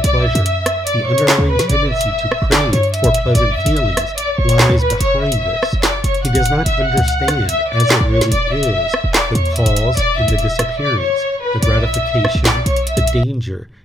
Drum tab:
HH |x--xx-x-x--x---x|x--x----x-xxxxx-|x--xx-x-x--x---x|x--x----x-xxxxx-|
CP |------------x---|--------x-------|------------x---|--------x-------|
SD |------r-----o--o|------r-o-------|------r-----o---|------r-o-------|

HH |x--xx-x-x--x---x|x--x----x-xxxxx-|x--xx-x---------|x--x----x-xxxxx-|
CP |------------x---|--------x-------|----------------|--------x-------|
SD |------r-----o--o|------r-o-------|------r---------|------r-o-------|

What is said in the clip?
pleasure, the underlying tendency to crave for pleasant feelings lies behind this. He does not understand as it really is the cause in the disappearance, the gratification, the danger,